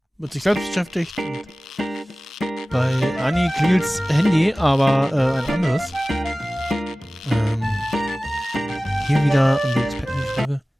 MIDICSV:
0, 0, Header, 1, 5, 480
1, 0, Start_track
1, 0, Tempo, 306748
1, 410, Time_signature, 4, 2, 24, 8
1, 16354, End_track
2, 0, Start_track
2, 0, Title_t, "Accordion"
2, 0, Program_c, 0, 21
2, 4230, Note_on_c, 0, 70, 79
2, 4686, Note_off_c, 0, 70, 0
2, 4715, Note_on_c, 0, 74, 76
2, 4945, Note_off_c, 0, 74, 0
2, 4951, Note_on_c, 0, 76, 88
2, 5183, Note_off_c, 0, 76, 0
2, 5196, Note_on_c, 0, 77, 94
2, 5426, Note_off_c, 0, 77, 0
2, 5432, Note_on_c, 0, 79, 107
2, 5887, Note_off_c, 0, 79, 0
2, 5931, Note_on_c, 0, 70, 76
2, 6828, Note_off_c, 0, 70, 0
2, 8103, Note_on_c, 0, 70, 83
2, 8543, Note_off_c, 0, 70, 0
2, 8580, Note_on_c, 0, 74, 83
2, 8686, Note_off_c, 0, 74, 0
2, 8804, Note_on_c, 0, 76, 91
2, 9030, Note_off_c, 0, 76, 0
2, 9045, Note_on_c, 0, 77, 84
2, 9154, Note_off_c, 0, 77, 0
2, 9291, Note_on_c, 0, 79, 107
2, 9736, Note_off_c, 0, 79, 0
2, 9773, Note_on_c, 0, 77, 80
2, 10668, Note_off_c, 0, 77, 0
2, 11914, Note_on_c, 0, 81, 93
2, 12397, Note_on_c, 0, 82, 88
2, 12415, Note_off_c, 0, 81, 0
2, 12625, Note_off_c, 0, 82, 0
2, 12639, Note_on_c, 0, 81, 99
2, 12866, Note_off_c, 0, 81, 0
2, 12869, Note_on_c, 0, 82, 94
2, 13547, Note_off_c, 0, 82, 0
2, 13593, Note_on_c, 0, 79, 77
2, 13815, Note_off_c, 0, 79, 0
2, 13839, Note_on_c, 0, 79, 93
2, 14547, Note_on_c, 0, 74, 97
2, 14585, Note_off_c, 0, 79, 0
2, 15455, Note_off_c, 0, 74, 0
2, 15748, Note_on_c, 0, 72, 84
2, 16240, Note_on_c, 0, 76, 85
2, 16252, Note_off_c, 0, 72, 0
2, 16349, Note_off_c, 0, 76, 0
2, 16354, End_track
3, 0, Start_track
3, 0, Title_t, "Clean electric guitar"
3, 0, Program_c, 1, 27
3, 871, Note_on_c, 1, 62, 71
3, 880, Note_on_c, 1, 67, 65
3, 887, Note_on_c, 1, 70, 76
3, 1216, Note_off_c, 1, 62, 0
3, 1221, Note_off_c, 1, 67, 0
3, 1224, Note_off_c, 1, 70, 0
3, 1844, Note_on_c, 1, 62, 76
3, 1851, Note_on_c, 1, 67, 60
3, 1858, Note_on_c, 1, 70, 86
3, 2184, Note_off_c, 1, 62, 0
3, 2185, Note_off_c, 1, 67, 0
3, 2190, Note_off_c, 1, 70, 0
3, 2807, Note_on_c, 1, 62, 70
3, 2817, Note_on_c, 1, 67, 65
3, 2827, Note_on_c, 1, 70, 70
3, 3145, Note_off_c, 1, 62, 0
3, 3151, Note_off_c, 1, 67, 0
3, 3151, Note_off_c, 1, 70, 0
3, 3780, Note_on_c, 1, 62, 71
3, 3788, Note_on_c, 1, 67, 57
3, 3794, Note_on_c, 1, 70, 82
3, 4111, Note_off_c, 1, 62, 0
3, 4112, Note_off_c, 1, 67, 0
3, 4118, Note_off_c, 1, 70, 0
3, 4729, Note_on_c, 1, 62, 69
3, 4739, Note_on_c, 1, 67, 47
3, 4740, Note_on_c, 1, 70, 76
3, 5067, Note_off_c, 1, 62, 0
3, 5067, Note_off_c, 1, 67, 0
3, 5071, Note_off_c, 1, 70, 0
3, 5692, Note_on_c, 1, 62, 75
3, 5702, Note_on_c, 1, 67, 63
3, 5705, Note_on_c, 1, 70, 79
3, 6027, Note_off_c, 1, 62, 0
3, 6029, Note_off_c, 1, 67, 0
3, 6033, Note_off_c, 1, 70, 0
3, 6655, Note_on_c, 1, 62, 79
3, 6665, Note_on_c, 1, 67, 72
3, 6674, Note_on_c, 1, 70, 90
3, 6988, Note_off_c, 1, 62, 0
3, 6994, Note_off_c, 1, 67, 0
3, 6998, Note_off_c, 1, 70, 0
3, 7620, Note_on_c, 1, 62, 84
3, 7624, Note_on_c, 1, 67, 76
3, 7638, Note_on_c, 1, 70, 93
3, 7950, Note_off_c, 1, 62, 0
3, 7954, Note_off_c, 1, 67, 0
3, 7957, Note_off_c, 1, 70, 0
3, 8583, Note_on_c, 1, 62, 67
3, 8590, Note_on_c, 1, 65, 64
3, 8602, Note_on_c, 1, 70, 64
3, 8912, Note_off_c, 1, 62, 0
3, 8917, Note_off_c, 1, 65, 0
3, 8919, Note_off_c, 1, 70, 0
3, 9534, Note_on_c, 1, 62, 72
3, 9546, Note_on_c, 1, 65, 57
3, 9553, Note_on_c, 1, 70, 72
3, 9869, Note_off_c, 1, 62, 0
3, 9871, Note_off_c, 1, 65, 0
3, 9871, Note_off_c, 1, 70, 0
3, 10494, Note_on_c, 1, 62, 75
3, 10503, Note_on_c, 1, 65, 67
3, 10512, Note_on_c, 1, 70, 73
3, 10827, Note_off_c, 1, 62, 0
3, 10833, Note_off_c, 1, 65, 0
3, 10833, Note_off_c, 1, 70, 0
3, 11442, Note_on_c, 1, 62, 83
3, 11453, Note_on_c, 1, 65, 78
3, 11460, Note_on_c, 1, 70, 90
3, 11781, Note_off_c, 1, 62, 0
3, 11787, Note_off_c, 1, 65, 0
3, 11790, Note_off_c, 1, 70, 0
3, 12411, Note_on_c, 1, 62, 62
3, 12424, Note_on_c, 1, 67, 54
3, 12429, Note_on_c, 1, 70, 68
3, 12747, Note_off_c, 1, 62, 0
3, 12749, Note_off_c, 1, 67, 0
3, 12755, Note_off_c, 1, 70, 0
3, 13387, Note_on_c, 1, 62, 71
3, 13392, Note_on_c, 1, 67, 66
3, 13402, Note_on_c, 1, 70, 64
3, 13713, Note_off_c, 1, 62, 0
3, 13717, Note_off_c, 1, 67, 0
3, 13718, Note_off_c, 1, 70, 0
3, 14323, Note_on_c, 1, 62, 67
3, 14335, Note_on_c, 1, 67, 52
3, 14337, Note_on_c, 1, 70, 68
3, 14663, Note_off_c, 1, 62, 0
3, 14664, Note_off_c, 1, 67, 0
3, 14668, Note_off_c, 1, 70, 0
3, 15278, Note_on_c, 1, 62, 82
3, 15284, Note_on_c, 1, 67, 74
3, 15292, Note_on_c, 1, 70, 91
3, 15618, Note_off_c, 1, 62, 0
3, 15623, Note_off_c, 1, 67, 0
3, 15624, Note_off_c, 1, 70, 0
3, 16239, Note_on_c, 1, 60, 61
3, 16250, Note_on_c, 1, 65, 54
3, 16253, Note_on_c, 1, 69, 74
3, 16354, Note_off_c, 1, 60, 0
3, 16354, Note_off_c, 1, 65, 0
3, 16354, Note_off_c, 1, 69, 0
3, 16354, End_track
4, 0, Start_track
4, 0, Title_t, "Upright bass"
4, 0, Program_c, 2, 32
4, 4258, Note_on_c, 2, 31, 87
4, 4447, Note_off_c, 2, 31, 0
4, 4501, Note_on_c, 2, 34, 73
4, 5073, Note_off_c, 2, 34, 0
4, 5221, Note_on_c, 2, 38, 85
4, 5409, Note_off_c, 2, 38, 0
4, 5702, Note_on_c, 2, 34, 82
4, 6081, Note_off_c, 2, 34, 0
4, 6178, Note_on_c, 2, 31, 86
4, 6367, Note_off_c, 2, 31, 0
4, 6423, Note_on_c, 2, 34, 73
4, 6993, Note_off_c, 2, 34, 0
4, 7140, Note_on_c, 2, 38, 83
4, 7328, Note_off_c, 2, 38, 0
4, 7615, Note_on_c, 2, 34, 83
4, 7996, Note_off_c, 2, 34, 0
4, 8099, Note_on_c, 2, 34, 91
4, 8287, Note_off_c, 2, 34, 0
4, 8337, Note_on_c, 2, 38, 79
4, 8910, Note_off_c, 2, 38, 0
4, 9063, Note_on_c, 2, 41, 83
4, 9250, Note_off_c, 2, 41, 0
4, 9539, Note_on_c, 2, 38, 85
4, 9919, Note_off_c, 2, 38, 0
4, 10016, Note_on_c, 2, 34, 86
4, 10205, Note_off_c, 2, 34, 0
4, 10267, Note_on_c, 2, 38, 71
4, 10836, Note_off_c, 2, 38, 0
4, 10979, Note_on_c, 2, 41, 81
4, 11166, Note_off_c, 2, 41, 0
4, 11460, Note_on_c, 2, 38, 83
4, 11839, Note_off_c, 2, 38, 0
4, 11943, Note_on_c, 2, 31, 82
4, 12129, Note_off_c, 2, 31, 0
4, 12184, Note_on_c, 2, 34, 73
4, 12754, Note_off_c, 2, 34, 0
4, 12900, Note_on_c, 2, 38, 88
4, 13087, Note_off_c, 2, 38, 0
4, 13372, Note_on_c, 2, 34, 81
4, 13754, Note_off_c, 2, 34, 0
4, 13851, Note_on_c, 2, 31, 90
4, 14042, Note_off_c, 2, 31, 0
4, 14083, Note_on_c, 2, 34, 75
4, 14660, Note_off_c, 2, 34, 0
4, 14802, Note_on_c, 2, 38, 82
4, 14996, Note_off_c, 2, 38, 0
4, 15290, Note_on_c, 2, 34, 82
4, 15673, Note_off_c, 2, 34, 0
4, 15775, Note_on_c, 2, 29, 90
4, 15964, Note_off_c, 2, 29, 0
4, 16015, Note_on_c, 2, 33, 81
4, 16354, Note_off_c, 2, 33, 0
4, 16354, End_track
5, 0, Start_track
5, 0, Title_t, "Drums"
5, 410, Note_on_c, 9, 63, 30
5, 414, Note_on_c, 9, 74, 60
5, 567, Note_off_c, 9, 63, 0
5, 571, Note_off_c, 9, 74, 0
5, 883, Note_on_c, 9, 63, 70
5, 893, Note_on_c, 9, 73, 62
5, 1040, Note_off_c, 9, 63, 0
5, 1049, Note_off_c, 9, 73, 0
5, 1134, Note_on_c, 9, 73, 62
5, 1290, Note_off_c, 9, 73, 0
5, 1360, Note_on_c, 9, 63, 30
5, 1373, Note_on_c, 9, 74, 61
5, 1516, Note_off_c, 9, 63, 0
5, 1530, Note_off_c, 9, 74, 0
5, 1841, Note_on_c, 9, 63, 71
5, 1854, Note_on_c, 9, 73, 58
5, 1998, Note_off_c, 9, 63, 0
5, 2011, Note_off_c, 9, 73, 0
5, 2089, Note_on_c, 9, 73, 61
5, 2246, Note_off_c, 9, 73, 0
5, 2325, Note_on_c, 9, 63, 32
5, 2329, Note_on_c, 9, 74, 66
5, 2482, Note_off_c, 9, 63, 0
5, 2485, Note_off_c, 9, 74, 0
5, 2794, Note_on_c, 9, 63, 82
5, 2804, Note_on_c, 9, 73, 63
5, 2951, Note_off_c, 9, 63, 0
5, 2961, Note_off_c, 9, 73, 0
5, 3051, Note_on_c, 9, 73, 64
5, 3207, Note_off_c, 9, 73, 0
5, 3281, Note_on_c, 9, 63, 30
5, 3291, Note_on_c, 9, 74, 68
5, 3437, Note_off_c, 9, 63, 0
5, 3448, Note_off_c, 9, 74, 0
5, 3765, Note_on_c, 9, 63, 73
5, 3769, Note_on_c, 9, 73, 65
5, 3922, Note_off_c, 9, 63, 0
5, 3925, Note_off_c, 9, 73, 0
5, 4016, Note_on_c, 9, 73, 66
5, 4172, Note_off_c, 9, 73, 0
5, 4248, Note_on_c, 9, 74, 66
5, 4257, Note_on_c, 9, 63, 31
5, 4404, Note_off_c, 9, 74, 0
5, 4414, Note_off_c, 9, 63, 0
5, 4731, Note_on_c, 9, 73, 66
5, 4742, Note_on_c, 9, 63, 80
5, 4888, Note_off_c, 9, 73, 0
5, 4899, Note_off_c, 9, 63, 0
5, 4972, Note_on_c, 9, 73, 67
5, 5128, Note_off_c, 9, 73, 0
5, 5214, Note_on_c, 9, 74, 61
5, 5228, Note_on_c, 9, 63, 31
5, 5371, Note_off_c, 9, 74, 0
5, 5384, Note_off_c, 9, 63, 0
5, 5699, Note_on_c, 9, 73, 66
5, 5701, Note_on_c, 9, 63, 75
5, 5856, Note_off_c, 9, 73, 0
5, 5857, Note_off_c, 9, 63, 0
5, 5937, Note_on_c, 9, 73, 63
5, 6093, Note_off_c, 9, 73, 0
5, 6176, Note_on_c, 9, 74, 65
5, 6178, Note_on_c, 9, 63, 33
5, 6333, Note_off_c, 9, 74, 0
5, 6334, Note_off_c, 9, 63, 0
5, 6653, Note_on_c, 9, 63, 80
5, 6656, Note_on_c, 9, 73, 70
5, 6809, Note_off_c, 9, 63, 0
5, 6813, Note_off_c, 9, 73, 0
5, 6900, Note_on_c, 9, 73, 68
5, 7056, Note_off_c, 9, 73, 0
5, 7144, Note_on_c, 9, 74, 68
5, 7145, Note_on_c, 9, 63, 31
5, 7301, Note_off_c, 9, 74, 0
5, 7302, Note_off_c, 9, 63, 0
5, 7623, Note_on_c, 9, 63, 77
5, 7624, Note_on_c, 9, 73, 70
5, 7779, Note_off_c, 9, 63, 0
5, 7780, Note_off_c, 9, 73, 0
5, 7858, Note_on_c, 9, 73, 65
5, 8015, Note_off_c, 9, 73, 0
5, 8096, Note_on_c, 9, 74, 71
5, 8101, Note_on_c, 9, 63, 34
5, 8252, Note_off_c, 9, 74, 0
5, 8257, Note_off_c, 9, 63, 0
5, 8575, Note_on_c, 9, 73, 68
5, 8582, Note_on_c, 9, 63, 76
5, 8731, Note_off_c, 9, 73, 0
5, 8738, Note_off_c, 9, 63, 0
5, 8813, Note_on_c, 9, 73, 66
5, 8969, Note_off_c, 9, 73, 0
5, 9057, Note_on_c, 9, 63, 33
5, 9061, Note_on_c, 9, 74, 66
5, 9214, Note_off_c, 9, 63, 0
5, 9217, Note_off_c, 9, 74, 0
5, 9540, Note_on_c, 9, 63, 75
5, 9541, Note_on_c, 9, 73, 66
5, 9696, Note_off_c, 9, 63, 0
5, 9698, Note_off_c, 9, 73, 0
5, 9790, Note_on_c, 9, 73, 68
5, 9947, Note_off_c, 9, 73, 0
5, 10017, Note_on_c, 9, 74, 67
5, 10024, Note_on_c, 9, 63, 35
5, 10173, Note_off_c, 9, 74, 0
5, 10180, Note_off_c, 9, 63, 0
5, 10498, Note_on_c, 9, 63, 81
5, 10500, Note_on_c, 9, 73, 65
5, 10654, Note_off_c, 9, 63, 0
5, 10656, Note_off_c, 9, 73, 0
5, 10741, Note_on_c, 9, 73, 63
5, 10898, Note_off_c, 9, 73, 0
5, 10978, Note_on_c, 9, 74, 65
5, 10983, Note_on_c, 9, 63, 33
5, 11134, Note_off_c, 9, 74, 0
5, 11140, Note_off_c, 9, 63, 0
5, 11449, Note_on_c, 9, 73, 69
5, 11457, Note_on_c, 9, 63, 80
5, 11605, Note_off_c, 9, 73, 0
5, 11613, Note_off_c, 9, 63, 0
5, 11686, Note_on_c, 9, 73, 64
5, 11843, Note_off_c, 9, 73, 0
5, 11926, Note_on_c, 9, 74, 67
5, 11935, Note_on_c, 9, 63, 33
5, 12082, Note_off_c, 9, 74, 0
5, 12092, Note_off_c, 9, 63, 0
5, 12408, Note_on_c, 9, 63, 81
5, 12412, Note_on_c, 9, 73, 64
5, 12564, Note_off_c, 9, 63, 0
5, 12568, Note_off_c, 9, 73, 0
5, 12638, Note_on_c, 9, 73, 68
5, 12794, Note_off_c, 9, 73, 0
5, 12876, Note_on_c, 9, 74, 65
5, 12890, Note_on_c, 9, 63, 33
5, 13033, Note_off_c, 9, 74, 0
5, 13047, Note_off_c, 9, 63, 0
5, 13350, Note_on_c, 9, 73, 66
5, 13368, Note_on_c, 9, 63, 79
5, 13507, Note_off_c, 9, 73, 0
5, 13525, Note_off_c, 9, 63, 0
5, 13585, Note_on_c, 9, 73, 64
5, 13742, Note_off_c, 9, 73, 0
5, 13825, Note_on_c, 9, 74, 69
5, 13841, Note_on_c, 9, 63, 31
5, 13982, Note_off_c, 9, 74, 0
5, 13997, Note_off_c, 9, 63, 0
5, 14312, Note_on_c, 9, 73, 66
5, 14324, Note_on_c, 9, 63, 79
5, 14468, Note_off_c, 9, 73, 0
5, 14481, Note_off_c, 9, 63, 0
5, 14560, Note_on_c, 9, 73, 69
5, 14717, Note_off_c, 9, 73, 0
5, 14792, Note_on_c, 9, 74, 68
5, 14814, Note_on_c, 9, 63, 32
5, 14948, Note_off_c, 9, 74, 0
5, 14971, Note_off_c, 9, 63, 0
5, 15280, Note_on_c, 9, 63, 79
5, 15293, Note_on_c, 9, 73, 68
5, 15437, Note_off_c, 9, 63, 0
5, 15450, Note_off_c, 9, 73, 0
5, 15522, Note_on_c, 9, 73, 65
5, 15678, Note_off_c, 9, 73, 0
5, 15765, Note_on_c, 9, 74, 68
5, 15772, Note_on_c, 9, 63, 33
5, 15922, Note_off_c, 9, 74, 0
5, 15929, Note_off_c, 9, 63, 0
5, 16242, Note_on_c, 9, 73, 68
5, 16254, Note_on_c, 9, 63, 80
5, 16354, Note_off_c, 9, 63, 0
5, 16354, Note_off_c, 9, 73, 0
5, 16354, End_track
0, 0, End_of_file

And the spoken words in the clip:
mit sich selbst beschäftigt und bei Annie klingelt's Handy, aber äh, ein anderes. Ähm, auch hier wieder an die Experten die Frage,